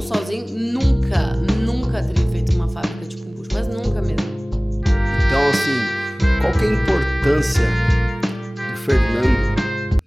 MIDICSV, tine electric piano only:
0, 0, Header, 1, 2, 480
1, 0, Start_track
1, 0, Tempo, 674157
1, 1538, Time_signature, 4, 2, 24, 8
1, 7114, End_track
2, 0, Start_track
2, 0, Title_t, "Tine electric piano"
2, 0, Program_c, 0, 4
2, 0, Control_c, 0, 64, 127
2, 0, Note_on_c, 0, 43, 73
2, 0, Note_on_c, 0, 55, 75
2, 0, Note_on_c, 0, 65, 70
2, 0, Note_on_c, 0, 70, 89
2, 494, Note_off_c, 0, 43, 0
2, 498, Note_off_c, 0, 55, 0
2, 502, Note_off_c, 0, 65, 0
2, 529, Note_off_c, 0, 70, 0
2, 565, Note_on_c, 0, 48, 83
2, 572, Note_on_c, 0, 55, 69
2, 579, Note_on_c, 0, 64, 73
2, 587, Control_c, 0, 64, 0
2, 587, Note_on_c, 0, 70, 91
2, 707, Control_c, 0, 64, 127
2, 791, Note_off_c, 0, 48, 0
2, 794, Note_off_c, 0, 55, 0
2, 798, Note_off_c, 0, 64, 0
2, 802, Note_off_c, 0, 70, 0
2, 821, Note_on_c, 0, 48, 83
2, 828, Note_on_c, 0, 55, 67
2, 836, Note_on_c, 0, 64, 71
2, 843, Note_on_c, 0, 70, 85
2, 1478, Note_off_c, 0, 48, 0
2, 1481, Note_off_c, 0, 55, 0
2, 1485, Note_off_c, 0, 64, 0
2, 1489, Note_off_c, 0, 70, 0
2, 1532, Note_on_c, 0, 46, 79
2, 1539, Note_on_c, 0, 55, 76
2, 1547, Note_on_c, 0, 65, 72
2, 1548, Control_c, 0, 64, 0
2, 1555, Note_on_c, 0, 69, 88
2, 1656, Control_c, 0, 64, 127
2, 2413, Note_off_c, 0, 46, 0
2, 2417, Note_off_c, 0, 55, 0
2, 2420, Note_off_c, 0, 65, 0
2, 2424, Note_off_c, 0, 69, 0
2, 2495, Note_on_c, 0, 44, 84
2, 2502, Note_on_c, 0, 56, 80
2, 2506, Control_c, 0, 64, 0
2, 2509, Note_on_c, 0, 65, 71
2, 2517, Note_on_c, 0, 72, 96
2, 2636, Control_c, 0, 64, 127
2, 2716, Note_off_c, 0, 44, 0
2, 2719, Note_off_c, 0, 56, 0
2, 2723, Note_off_c, 0, 65, 0
2, 2727, Note_off_c, 0, 72, 0
2, 2731, Note_on_c, 0, 48, 81
2, 2739, Note_on_c, 0, 56, 68
2, 2746, Note_on_c, 0, 65, 75
2, 2754, Note_on_c, 0, 68, 82
2, 3393, Note_off_c, 0, 48, 0
2, 3397, Note_off_c, 0, 56, 0
2, 3401, Note_off_c, 0, 65, 0
2, 3404, Note_off_c, 0, 68, 0
2, 3454, Note_on_c, 0, 43, 77
2, 3462, Note_on_c, 0, 55, 74
2, 3467, Control_c, 0, 64, 0
2, 3469, Note_on_c, 0, 65, 72
2, 3477, Note_on_c, 0, 69, 70
2, 3521, Note_off_c, 0, 69, 0
2, 3523, Note_on_c, 0, 70, 89
2, 3604, Control_c, 0, 64, 127
2, 4334, Note_off_c, 0, 43, 0
2, 4338, Note_off_c, 0, 55, 0
2, 4341, Note_off_c, 0, 65, 0
2, 4368, Note_off_c, 0, 70, 0
2, 4405, Note_on_c, 0, 48, 83
2, 4412, Note_on_c, 0, 55, 70
2, 4419, Note_on_c, 0, 64, 78
2, 4426, Control_c, 0, 64, 0
2, 4427, Note_on_c, 0, 70, 92
2, 4534, Control_c, 0, 64, 127
2, 4631, Note_off_c, 0, 48, 0
2, 4634, Note_off_c, 0, 55, 0
2, 4638, Note_off_c, 0, 64, 0
2, 4642, Note_off_c, 0, 70, 0
2, 4661, Note_on_c, 0, 48, 82
2, 4669, Note_on_c, 0, 55, 66
2, 4676, Note_on_c, 0, 64, 70
2, 4683, Note_on_c, 0, 70, 83
2, 5318, Note_off_c, 0, 48, 0
2, 5322, Note_off_c, 0, 55, 0
2, 5325, Note_off_c, 0, 64, 0
2, 5329, Note_off_c, 0, 70, 0
2, 5372, Note_on_c, 0, 46, 80
2, 5379, Note_on_c, 0, 55, 76
2, 5387, Note_on_c, 0, 65, 72
2, 5388, Control_c, 0, 64, 0
2, 5394, Note_on_c, 0, 69, 88
2, 5514, Control_c, 0, 64, 127
2, 6253, Note_off_c, 0, 46, 0
2, 6257, Note_off_c, 0, 55, 0
2, 6260, Note_off_c, 0, 65, 0
2, 6264, Note_off_c, 0, 69, 0
2, 6332, Note_on_c, 0, 44, 86
2, 6340, Note_on_c, 0, 56, 79
2, 6348, Control_c, 0, 64, 0
2, 6348, Note_on_c, 0, 65, 74
2, 6355, Note_on_c, 0, 72, 96
2, 6450, Control_c, 0, 64, 127
2, 6555, Note_off_c, 0, 44, 0
2, 6559, Note_off_c, 0, 56, 0
2, 6562, Note_off_c, 0, 65, 0
2, 6566, Note_off_c, 0, 72, 0
2, 6571, Note_on_c, 0, 48, 83
2, 6579, Note_on_c, 0, 56, 70
2, 6586, Note_on_c, 0, 65, 74
2, 6594, Note_on_c, 0, 68, 81
2, 7114, Note_off_c, 0, 48, 0
2, 7114, Note_off_c, 0, 56, 0
2, 7114, Note_off_c, 0, 65, 0
2, 7114, Note_off_c, 0, 68, 0
2, 7114, End_track
0, 0, End_of_file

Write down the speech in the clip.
sozinho nunca, nunca teria feito uma fábrica de kombucha, mas nunca mesmo. Então, assim, qual que é a importância do Fernando